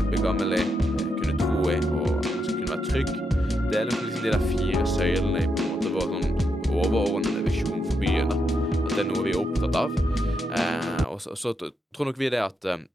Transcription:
Already playing: tonewheel organ E3 B3 C#4 D#5, tine electric piano G#3 B3 D#4 E4
0.00 fingered electric bass G#1
0.15 tine electric piano G#3 B3 D#4 E4, closed hi-hat, high conga
0.39 closed hi-hat
0.56 muted fingered electric bass stroke, snare, closed hi-hat, high conga
0.80 fingered electric bass C#2, kick, snare, closed hi-hat, muted conga
0.98 closed hi-hat, high conga, low conga
1.24 fingered electric bass D2, closed hi-hat
1.40 fingered electric bass D#2, tonewheel organ D#3 F#3 C#4 F5, tine electric piano A#3 C#4 F4 F#4, kick, closed hi-hat, muted conga
1.63 closed hi-hat, muted conga
1.81 closed hi-hat, high conga
2.05 kick, closed hi-hat
2.23 snare, closed hi-hat, muted conga
2.48 closed hi-hat, muted conga, high conga
2.67 muted fingered electric bass stroke, closed hi-hat
2.89 fingered electric bass C#2, closed hi-hat, low conga
3.07 muted fingered electric bass stroke, closed hi-hat, muted conga, high conga, low conga
3.31 fingered electric bass A#1, kick, closed hi-hat
3.49 closed hi-hat, high conga
3.73 closed hi-hat
3.91 snare, closed hi-hat, muted conga, high conga
4.15 snare, closed hi-hat, muted conga
4.31 fingered electric bass F1, tine electric piano A#3 C#4 F4 F#4, kick, closed hi-hat, high conga, low conga
4.58 closed hi-hat
4.73 fingered electric bass F#1, tonewheel organ E3 F#3 A3 G#4, tine electric piano G#3 C#4 E4 G#4, kick, closed hi-hat
4.79 tine electric piano A3
4.97 closed hi-hat, muted conga
5.14 closed hi-hat, high conga
5.39 kick, closed hi-hat
5.57 snare, closed hi-hat, muted conga
5.81 snare, closed hi-hat, muted conga, high conga
6.00 muted fingered electric bass stroke, closed hi-hat
6.22 fingered electric bass E1, closed hi-hat, low conga
6.39 kick, closed hi-hat, low conga
6.64 fingered electric bass C#2, closed hi-hat, muted conga
6.81 tine electric piano A3 C#4 E4 G#4, closed hi-hat, high conga
7.06 closed hi-hat
7.24 muted fingered electric bass stroke, snare, closed hi-hat, muted conga, high conga
7.47 fingered electric bass A1, kick, snare, closed hi-hat, muted conga
7.66 closed hi-hat, high conga, low conga
7.90 fingered electric bass C2, closed hi-hat
8.06 fingered electric bass C#2, tonewheel organ B2 B3 D#5, tine electric piano B3 D#4 E4 G4, kick, closed hi-hat
8.15 tine electric piano G#4
8.31 closed hi-hat
8.48 closed hi-hat, high conga
8.72 kick, closed hi-hat
8.90 snare, closed hi-hat
9.15 closed hi-hat, muted conga, high conga
9.33 muted fingered electric bass stroke, closed hi-hat
9.55 fingered electric bass B1, closed hi-hat, low conga
9.73 closed hi-hat, high conga, low conga
9.97 fingered electric bass G#1, kick, closed hi-hat
10.16 closed hi-hat, high conga
10.39 closed hi-hat
10.56 snare, closed hi-hat, muted conga, high conga
10.82 snare, closed hi-hat
10.98 fingered electric bass C2, tine electric piano B3 D#4 E4 G#4, kick, closed hi-hat, high conga, low conga

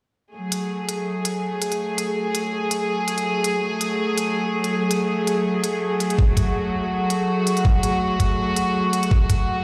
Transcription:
0.34 string section F#3 A3 G#4, synth texture G#4
0.52 closed hi-hat
0.89 closed hi-hat
1.25 closed hi-hat
1.62 closed hi-hat
1.72 closed hi-hat
1.98 closed hi-hat
2.35 closed hi-hat
2.71 closed hi-hat
3.08 closed hi-hat
3.18 closed hi-hat
3.44 closed hi-hat
3.81 closed hi-hat
4.18 closed hi-hat
4.64 closed hi-hat
4.91 closed hi-hat
5.27 closed hi-hat
5.64 closed hi-hat
6.00 closed hi-hat
6.10 closed hi-hat
6.18 string section F#4, kick
6.37 kick, closed hi-hat
7.10 closed hi-hat
7.47 closed hi-hat
7.57 closed hi-hat
7.65 kick
7.83 closed hi-hat
8.20 kick, closed hi-hat
8.56 closed hi-hat
8.93 closed hi-hat
9.03 closed hi-hat
9.11 kick
9.30 kick, closed hi-hat

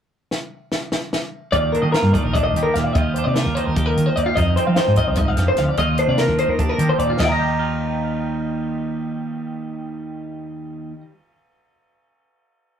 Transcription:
0.31 snare
0.72 snare
0.92 snare
1.13 snare
1.52 picked electric bass D#2, clean electric guitar D#2 F4 D5, kick, closed hi-hat
1.72 clean electric guitar D4 A#4, closed hi-hat
1.82 picked electric bass D#3, clean electric guitar D#5
1.92 clean electric guitar F4 A#4, snare, closed hi-hat
2.03 picked electric bass G2
2.13 clean electric guitar D#3 D5, kick, closed hi-hat
2.23 picked electric bass A#1, clean electric guitar A#4
2.34 clean electric guitar D4 D5, kick, closed hi-hat
2.44 clean electric guitar D#5
2.54 picked electric bass D#2, clean electric guitar G3, closed hi-hat
2.63 clean electric guitar A#4
2.74 picked electric bass D#2, clean electric guitar A#2 F5, snare, closed hi-hat
2.84 clean electric guitar D5
2.93 picked electric bass D#2, clean electric guitar D#5, kick, closed hi-hat
2.97 clean electric guitar D#2 F4
3.14 clean electric guitar D4 C5, closed hi-hat
3.24 picked electric bass C3, clean electric guitar D5
3.34 clean electric guitar F4 A#4, snare, closed hi-hat
3.46 picked electric bass D#2
3.55 clean electric guitar D#3 C5, closed hi-hat
3.65 picked electric bass D#2, clean electric guitar A#4
3.75 clean electric guitar G4, kick, closed hi-hat
3.86 clean electric guitar A#4
3.97 picked electric bass D#3, closed hi-hat
4.06 clean electric guitar C5
4.15 clean electric guitar D#2 D5, picked electric bass D#2, closed hi-hat
4.26 clean electric guitar F4
4.36 picked electric bass F2, clean electric guitar F2 D#4 D#5, kick, closed hi-hat
4.56 clean electric guitar C4 C5, closed hi-hat
4.67 picked electric bass F3, clean electric guitar F5
4.76 clean electric guitar D#4 C5, snare, closed hi-hat
4.88 picked electric bass G#2
4.96 clean electric guitar F3 D#5, kick, closed hi-hat
5.07 picked electric bass C2, clean electric guitar C5
5.15 clean electric guitar G#2 D#5, kick, closed hi-hat
5.28 clean electric guitar F5
5.37 picked electric bass F2, clean electric guitar G2, snare, closed hi-hat
5.48 clean electric guitar C5
5.57 picked electric bass D2, clean electric guitar F2 F5, snare, closed hi-hat
5.69 clean electric guitar D5
5.77 picked electric bass D#2, clean electric guitar D#2 F4 D#5, kick, closed hi-hat
5.98 clean electric guitar D4 C5, closed hi-hat
6.08 picked electric bass C3, clean electric guitar D5
6.18 clean electric guitar F4 A#4, snare, closed hi-hat
6.28 picked electric bass D#2
6.38 clean electric guitar D#3 C5, closed hi-hat
6.48 picked electric bass D#2, clean electric guitar A#4
6.59 clean electric guitar D4 G4, kick, closed hi-hat
6.69 clean electric guitar A#4
6.78 picked electric bass D#3, clean electric guitar G3, closed hi-hat
6.89 clean electric guitar C5
6.98 picked electric bass D#2, clean electric guitar A#2 D5, closed hi-hat
7.10 clean electric guitar F4
7.19 picked electric bass D#2, clean electric guitar D#2 D#5, kick, snare, ride bell
7.24 clean electric guitar G5
7.28 clean electric guitar D#3 A#5
7.32 clean electric guitar D#5
7.39 clean electric guitar G3
7.59 clean electric guitar F4

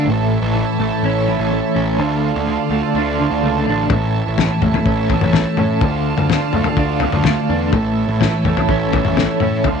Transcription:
Already playing: clean electric guitar A3, string section A4
0.05 picked electric bass A1, clean electric guitar A2, string section E4 C#5 E5 A5
0.42 picked electric bass A1
0.55 clean electric guitar E3
0.79 picked electric bass A1, clean electric guitar A3
1.03 picked electric bass A1, clean electric guitar C#4
1.28 clean electric guitar E3
1.39 picked electric bass A1
1.51 clean electric guitar A3
1.75 picked electric bass A1, clean electric guitar C#4
1.97 picked electric bass D2, clean electric guitar D3, string section F4 D5 F5 A5
2.36 picked electric bass D2
2.47 clean electric guitar D3
2.70 picked electric bass D2, clean electric guitar A3
2.94 picked electric bass D2, clean electric guitar D4
3.19 clean electric guitar D3
3.31 picked electric bass D2
3.43 picked electric bass C#2, clean electric guitar A3
3.67 picked electric bass A1, clean electric guitar D4
3.89 picked electric bass A1, clean electric guitar A2, string section E4 C#5 E5, kick, floor tom
4.27 picked electric bass A1
4.38 clean electric guitar E3, snare, floor tom
4.62 picked electric bass A1, clean electric guitar A3, kick, mid tom
4.74 floor tom
4.85 picked electric bass A1, clean electric guitar C#4, kick
5.09 clean electric guitar E3, kick, floor tom
5.21 picked electric bass A1, mid tom
5.33 clean electric guitar A3, snare, floor tom
5.57 picked electric bass A2, clean electric guitar C#4, mid tom
5.81 picked electric bass D2, clean electric guitar D3, string section F4 A4, kick, floor tom
5.85 string section D5 F5
6.17 picked electric bass D2, mid tom
6.29 clean electric guitar D3, snare, floor tom
6.53 picked electric bass D2, clean electric guitar A3, mid tom
6.64 floor tom
6.77 picked electric bass D2, clean electric guitar D4, kick
7.00 clean electric guitar D3, floor tom
7.12 picked electric bass D2, mid tom
7.24 clean electric guitar A3, snare, floor tom
7.49 picked electric bass E2, clean electric guitar D4
7.72 picked electric bass A1, clean electric guitar A2, string section E4 C#5 E5, kick, floor tom
8.08 picked electric bass A1
8.21 clean electric guitar E3, snare, floor tom
8.45 picked electric bass A1, clean electric guitar A3, kick, mid tom
8.57 floor tom
8.69 picked electric bass A1, clean electric guitar C#4, kick
8.93 clean electric guitar E3, kick, floor tom
9.05 picked electric bass A1, mid tom
9.17 clean electric guitar A3, snare, floor tom
9.40 picked electric bass A2, clean electric guitar C#4, mid tom
9.64 picked electric bass D2, clean electric guitar D3, string section F4 D5 F5, kick, floor tom

